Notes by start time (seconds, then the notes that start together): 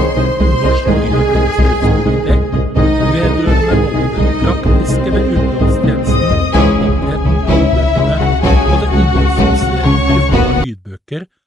Already playing: G#2 G#3 C5 C6
0.16 C2 C3 G#3 D#4 G#4 D#5
0.40 C2 G#3 G#4 C5 D#5 C6, taiko
0.64 C2 G#3 C4 G#4 D#5
0.87 C2 G#2 D#3 G#3 D#4 G#4 D#5 G#5, taiko
1.11 C2 C3 G#3 D#4 G#4 D#5
1.34 C2 G#3 G#4 D#5
1.58 C2 G#3 G#4 D#5, taiko
1.81 C2 G#2 D#3 G#3 C4 D#4 G#4 D#5, taiko low-mid
2.05 C2 C3 G#3 D#4 G#4 D#5
2.29 C2 G#3 G#4 D#5, taiko
2.52 C2 G#3 C4 G#4 D#5, taiko low-mid
2.76 C2 G#2 D#3 G#3 D#4 G#4 D#5, taiko
2.99 C2 C3 G#3 D#4 G#4 D#5
3.23 C2 G#3 G#4 D#5
3.46 C2 G#3 G#4 A4 D#5 A5, taiko
3.70 C2 G#2 D#3 G#3 C4 D#4 G#4 D#5 G#5, taiko low-mid
3.94 C2 C3 G#3 D#4 G#4 D#5
4.17 C2 G#3 D#4 G#4 D#5, taiko
4.41 C2 G#3 C4 G#4 D#5, taiko low-mid
4.65 C2 G#2 D#3 G#3 C4 D#4 G#4 C5 D#5, taiko, swell
4.89 C2 C3 G#3 D#4 G#4 D#5
5.12 C2 G#3 G#4 D#5
5.36 C2 G#3 G#4 D#5, taiko
5.59 C2 G#2 D#3 G#3 C4 D#4 G#4 D#5, taiko low-mid
5.83 C2 C3 G#3 D#4 G#4 D#5, taiko high
6.06 C2 G#3 G#4 D#5 D#6, taiko low-mid
6.30 C2 G#3 C4 G#4 D#5, taiko low
6.54 C#2 G#2 C#3 E3 G#3 C#4 E4 G#4 G#5, taiko, impact
6.78 C#2 C#4 E4
7.02 C#2 G#3 C#4
7.25 C#2 C#4 E4, taiko mid
7.48 C#2 G#2 C#3 E3 G#3 C#4 E4 E5, taiko
7.72 C#2, taiko mid
7.96 C#2 C#3 G#3 C#4, taiko mid
8.19 C#2 C#3 G#3 C#4 E4 F#4 F#5
8.43 C#2 C#3 F#3 A3 C#4 F#4 G#4 G#5, taiko
8.67 C#2 A3 F#4
8.90 C#2 A3 C#4 F#4 F#5
9.14 C#2 A3 F#4, taiko mid
9.38 C#2 C#3 F#3 A3 C#4 F#4, taiko
9.62 C#2, taiko mid
9.84 C#2 C#3 A3 C#4 C#5 C#6, taiko mid
10.09 C#2 C#3 A3 C#4 F#4
10.32 D#1 D#2 B2 F#3 B3 D#4 F#4 F#5, taiko
10.56 D#2 B3 F#4 B4